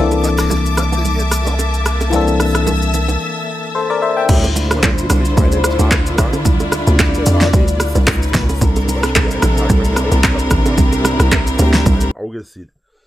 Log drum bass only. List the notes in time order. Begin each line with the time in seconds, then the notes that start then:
4.29 D2
5.10 C2
5.37 D2
5.79 D2
6.18 A1
6.45 D2
6.87 D2
7.26 F2
7.53 D2
7.95 C2
8.07 C#2
8.34 C#2
8.61 C2
9.43 A#1
9.70 C2
10.11 C2
10.51 A1
10.78 C2
11.19 C2
11.59 D2
11.86 C2